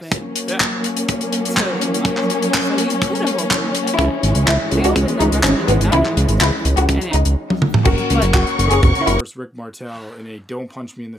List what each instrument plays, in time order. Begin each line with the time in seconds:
0.12 string section F#3 A#3 C#4, kick, closed hi-hat
0.36 closed hi-hat
0.48 closed hi-hat
0.60 kick, clap, closed hi-hat
0.84 closed hi-hat
0.97 closed hi-hat
1.08 kick, closed hi-hat
1.21 closed hi-hat
1.33 closed hi-hat
1.45 closed hi-hat
1.57 kick, clap, closed hi-hat
1.81 closed hi-hat
1.94 closed hi-hat
2.05 kick, closed hi-hat
2.17 clap
2.30 closed hi-hat
2.42 closed hi-hat
2.54 kick, clap, closed hi-hat
2.78 closed hi-hat
2.90 closed hi-hat
3.02 kick, closed hi-hat
3.15 closed hi-hat
3.27 closed hi-hat
3.38 closed hi-hat
3.50 kick, clap, closed hi-hat
3.75 closed hi-hat
3.87 closed hi-hat
3.99 analog synth bass C#2, string section E3 G#3, violin section E4, kick, closed hi-hat
4.23 analog synth bass G#1, closed hi-hat
4.35 analog synth bass C#2, closed hi-hat
4.47 analog synth bass C#2, violin section E4, kick, clap, closed hi-hat
4.71 analog synth bass C#2, closed hi-hat
4.83 analog synth bass C#2, violin section F#4, closed hi-hat
4.96 analog synth bass C#2, kick, closed hi-hat
5.08 closed hi-hat
5.20 analog synth bass C#2, violin section D#4, closed hi-hat
5.32 analog synth bass C#2, closed hi-hat
5.43 analog synth bass G#1, violin section C#4, kick, clap, closed hi-hat
5.68 analog synth bass G#1, violin section B3, closed hi-hat
5.80 analog synth bass G#1, closed hi-hat
5.92 analog synth bass C#2, violin section E4, kick, closed hi-hat
6.05 clap
6.17 analog synth bass C#2, closed hi-hat
6.29 analog synth bass G#1, closed hi-hat
6.41 analog synth bass C#2, violin section E4, kick, clap, closed hi-hat
6.65 analog synth bass C#2, closed hi-hat
6.77 analog synth bass C#2, violin section F#4, closed hi-hat
6.89 analog synth bass C#2, kick, closed hi-hat
7.01 closed hi-hat
7.13 analog synth bass C#2, violin section D#4, closed hi-hat
7.25 analog synth bass C#2, closed hi-hat
7.50 high tom
7.62 mid tom
7.74 mid tom
7.85 analog synth bass F#1, grand piano A#3 C#4 F#4 A#4, violin section F#4, string section A#4 C#5 F#5 C#6, kick, closed hi-hat, crash
7.98 closed hi-hat
8.10 analog synth bass C#2, closed hi-hat
8.22 analog synth bass F#1, closed hi-hat
8.34 analog synth bass F#1, violin section F#4, kick, clap, closed hi-hat
8.47 closed hi-hat
8.59 analog synth bass F#1, closed hi-hat
8.70 analog synth bass F#1, violin section G#4, closed hi-hat
8.83 analog synth bass F#1, kick, closed hi-hat
8.95 closed hi-hat
9.07 analog synth bass F#1, grand piano A#3 C#4 F#4 A#4, violin section E4, closed hi-hat